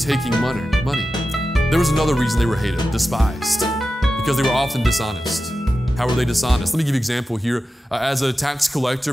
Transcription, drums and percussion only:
0, 0, Header, 1, 2, 480
1, 0, Start_track
1, 0, Tempo, 412371
1, 1809, Time_signature, 4, 2, 24, 8
1, 10255, End_track
2, 0, Start_track
2, 0, Title_t, "Drums"
2, 369, Note_on_c, 9, 38, 106
2, 369, Note_on_c, 9, 42, 62
2, 486, Note_off_c, 9, 38, 0
2, 486, Note_off_c, 9, 42, 0
2, 607, Note_on_c, 9, 42, 56
2, 723, Note_off_c, 9, 42, 0
2, 846, Note_on_c, 9, 42, 55
2, 849, Note_on_c, 9, 36, 111
2, 962, Note_off_c, 9, 42, 0
2, 965, Note_off_c, 9, 36, 0
2, 1324, Note_on_c, 9, 38, 114
2, 1324, Note_on_c, 9, 42, 60
2, 1441, Note_off_c, 9, 38, 0
2, 1441, Note_off_c, 9, 42, 0
2, 1566, Note_on_c, 9, 42, 58
2, 1683, Note_off_c, 9, 42, 0
2, 1807, Note_on_c, 9, 36, 111
2, 1807, Note_on_c, 9, 42, 64
2, 1923, Note_off_c, 9, 36, 0
2, 1924, Note_off_c, 9, 42, 0
2, 2279, Note_on_c, 9, 38, 104
2, 2279, Note_on_c, 9, 42, 63
2, 2396, Note_off_c, 9, 38, 0
2, 2396, Note_off_c, 9, 42, 0
2, 2529, Note_on_c, 9, 42, 60
2, 2646, Note_off_c, 9, 42, 0
2, 2759, Note_on_c, 9, 42, 61
2, 2764, Note_on_c, 9, 36, 113
2, 2876, Note_off_c, 9, 42, 0
2, 2880, Note_off_c, 9, 36, 0
2, 3240, Note_on_c, 9, 38, 119
2, 3240, Note_on_c, 9, 42, 68
2, 3356, Note_off_c, 9, 38, 0
2, 3356, Note_off_c, 9, 42, 0
2, 3489, Note_on_c, 9, 42, 69
2, 3605, Note_off_c, 9, 42, 0
2, 3723, Note_on_c, 9, 42, 69
2, 3725, Note_on_c, 9, 36, 118
2, 3839, Note_off_c, 9, 42, 0
2, 3841, Note_off_c, 9, 36, 0
2, 4204, Note_on_c, 9, 38, 107
2, 4204, Note_on_c, 9, 42, 63
2, 4320, Note_off_c, 9, 38, 0
2, 4320, Note_off_c, 9, 42, 0
2, 4443, Note_on_c, 9, 42, 57
2, 4559, Note_off_c, 9, 42, 0
2, 4685, Note_on_c, 9, 36, 109
2, 4685, Note_on_c, 9, 42, 57
2, 4801, Note_off_c, 9, 36, 0
2, 4801, Note_off_c, 9, 42, 0
2, 5161, Note_on_c, 9, 38, 113
2, 5161, Note_on_c, 9, 42, 65
2, 5277, Note_off_c, 9, 38, 0
2, 5277, Note_off_c, 9, 42, 0
2, 5403, Note_on_c, 9, 42, 58
2, 5520, Note_off_c, 9, 42, 0
2, 5639, Note_on_c, 9, 42, 59
2, 5643, Note_on_c, 9, 36, 108
2, 5755, Note_off_c, 9, 42, 0
2, 5759, Note_off_c, 9, 36, 0
2, 6117, Note_on_c, 9, 38, 97
2, 6117, Note_on_c, 9, 42, 60
2, 6234, Note_off_c, 9, 38, 0
2, 6234, Note_off_c, 9, 42, 0
2, 6355, Note_on_c, 9, 42, 59
2, 6471, Note_off_c, 9, 42, 0
2, 6595, Note_on_c, 9, 42, 60
2, 6602, Note_on_c, 9, 36, 102
2, 6711, Note_off_c, 9, 42, 0
2, 6718, Note_off_c, 9, 36, 0
2, 6842, Note_on_c, 9, 36, 81
2, 6959, Note_off_c, 9, 36, 0
2, 7082, Note_on_c, 9, 38, 104
2, 7082, Note_on_c, 9, 42, 68
2, 7199, Note_off_c, 9, 38, 0
2, 7199, Note_off_c, 9, 42, 0
2, 7319, Note_on_c, 9, 42, 63
2, 7435, Note_off_c, 9, 42, 0
2, 7558, Note_on_c, 9, 49, 82
2, 7562, Note_on_c, 9, 36, 104
2, 7674, Note_off_c, 9, 49, 0
2, 7678, Note_off_c, 9, 36, 0
2, 10255, End_track
0, 0, End_of_file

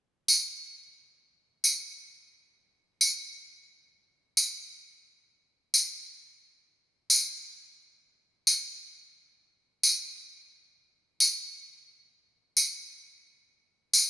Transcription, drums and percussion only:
0, 0, Header, 1, 2, 480
1, 0, Start_track
1, 0, Tempo, 682749
1, 1635, Time_signature, 4, 2, 24, 8
1, 9911, End_track
2, 0, Start_track
2, 0, Title_t, "Drums"
2, 199, Note_on_c, 9, 54, 57
2, 269, Note_off_c, 9, 54, 0
2, 1153, Note_on_c, 9, 54, 63
2, 1223, Note_off_c, 9, 54, 0
2, 2116, Note_on_c, 9, 54, 59
2, 2186, Note_off_c, 9, 54, 0
2, 3073, Note_on_c, 9, 54, 63
2, 3143, Note_off_c, 9, 54, 0
2, 4035, Note_on_c, 9, 54, 65
2, 4105, Note_off_c, 9, 54, 0
2, 4991, Note_on_c, 9, 54, 67
2, 5061, Note_off_c, 9, 54, 0
2, 5955, Note_on_c, 9, 54, 68
2, 6025, Note_off_c, 9, 54, 0
2, 6914, Note_on_c, 9, 54, 67
2, 6984, Note_off_c, 9, 54, 0
2, 7876, Note_on_c, 9, 54, 64
2, 7946, Note_off_c, 9, 54, 0
2, 8835, Note_on_c, 9, 54, 68
2, 8906, Note_off_c, 9, 54, 0
2, 9797, Note_on_c, 9, 54, 65
2, 9867, Note_off_c, 9, 54, 0
2, 9911, End_track
0, 0, End_of_file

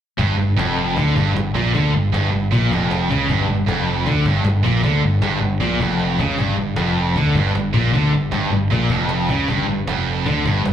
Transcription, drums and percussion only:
0, 0, Header, 1, 2, 480
1, 0, Start_track
1, 0, Key_signature, -2, "minor"
1, 0, Tempo, 387097
1, 236, Time_signature, 4, 2, 24, 8
1, 13297, End_track
2, 0, Start_track
2, 0, Title_t, "Cajon"
2, 239, Note_on_c, 9, 36, 98
2, 363, Note_off_c, 9, 36, 0
2, 485, Note_on_c, 9, 38, 34
2, 608, Note_off_c, 9, 38, 0
2, 608, Note_on_c, 9, 38, 31
2, 732, Note_off_c, 9, 38, 0
2, 734, Note_on_c, 9, 38, 99
2, 858, Note_off_c, 9, 38, 0
2, 1202, Note_on_c, 9, 36, 99
2, 1326, Note_off_c, 9, 36, 0
2, 1444, Note_on_c, 9, 36, 94
2, 1568, Note_off_c, 9, 36, 0
2, 1692, Note_on_c, 9, 38, 98
2, 1816, Note_off_c, 9, 38, 0
2, 1924, Note_on_c, 9, 36, 88
2, 2048, Note_off_c, 9, 36, 0
2, 2163, Note_on_c, 9, 36, 99
2, 2287, Note_off_c, 9, 36, 0
2, 2656, Note_on_c, 9, 38, 108
2, 2780, Note_off_c, 9, 38, 0
2, 3127, Note_on_c, 9, 36, 103
2, 3251, Note_off_c, 9, 36, 0
2, 3366, Note_on_c, 9, 36, 109
2, 3490, Note_off_c, 9, 36, 0
2, 3609, Note_on_c, 9, 38, 93
2, 3733, Note_off_c, 9, 38, 0
2, 3845, Note_on_c, 9, 36, 101
2, 3969, Note_off_c, 9, 36, 0
2, 4084, Note_on_c, 9, 36, 95
2, 4208, Note_off_c, 9, 36, 0
2, 4448, Note_on_c, 9, 38, 29
2, 4568, Note_off_c, 9, 38, 0
2, 4568, Note_on_c, 9, 38, 104
2, 4692, Note_off_c, 9, 38, 0
2, 5040, Note_on_c, 9, 36, 90
2, 5164, Note_off_c, 9, 36, 0
2, 5279, Note_on_c, 9, 36, 101
2, 5403, Note_off_c, 9, 36, 0
2, 5513, Note_on_c, 9, 38, 98
2, 5637, Note_off_c, 9, 38, 0
2, 5759, Note_on_c, 9, 36, 97
2, 5883, Note_off_c, 9, 36, 0
2, 5999, Note_on_c, 9, 36, 94
2, 6123, Note_off_c, 9, 36, 0
2, 6472, Note_on_c, 9, 38, 100
2, 6596, Note_off_c, 9, 38, 0
2, 6956, Note_on_c, 9, 36, 105
2, 7080, Note_off_c, 9, 36, 0
2, 7194, Note_on_c, 9, 36, 105
2, 7318, Note_off_c, 9, 36, 0
2, 7439, Note_on_c, 9, 38, 58
2, 7563, Note_off_c, 9, 38, 0
2, 7671, Note_on_c, 9, 36, 88
2, 7795, Note_off_c, 9, 36, 0
2, 7913, Note_on_c, 9, 36, 97
2, 8037, Note_off_c, 9, 36, 0
2, 8387, Note_on_c, 9, 38, 113
2, 8511, Note_off_c, 9, 38, 0
2, 8876, Note_on_c, 9, 36, 96
2, 9000, Note_off_c, 9, 36, 0
2, 9119, Note_on_c, 9, 36, 108
2, 9243, Note_off_c, 9, 36, 0
2, 9363, Note_on_c, 9, 38, 99
2, 9487, Note_off_c, 9, 38, 0
2, 9597, Note_on_c, 9, 36, 99
2, 9721, Note_off_c, 9, 36, 0
2, 9839, Note_on_c, 9, 36, 89
2, 9963, Note_off_c, 9, 36, 0
2, 10315, Note_on_c, 9, 38, 102
2, 10439, Note_off_c, 9, 38, 0
2, 10796, Note_on_c, 9, 36, 89
2, 10920, Note_off_c, 9, 36, 0
2, 11037, Note_on_c, 9, 36, 109
2, 11161, Note_off_c, 9, 36, 0
2, 11272, Note_on_c, 9, 38, 97
2, 11396, Note_off_c, 9, 38, 0
2, 11518, Note_on_c, 9, 36, 91
2, 11642, Note_off_c, 9, 36, 0
2, 11759, Note_on_c, 9, 36, 100
2, 11883, Note_off_c, 9, 36, 0
2, 12244, Note_on_c, 9, 38, 111
2, 12368, Note_off_c, 9, 38, 0
2, 12724, Note_on_c, 9, 36, 94
2, 12848, Note_off_c, 9, 36, 0
2, 12965, Note_on_c, 9, 36, 107
2, 13089, Note_off_c, 9, 36, 0
2, 13212, Note_on_c, 9, 38, 104
2, 13297, Note_off_c, 9, 38, 0
2, 13297, End_track
0, 0, End_of_file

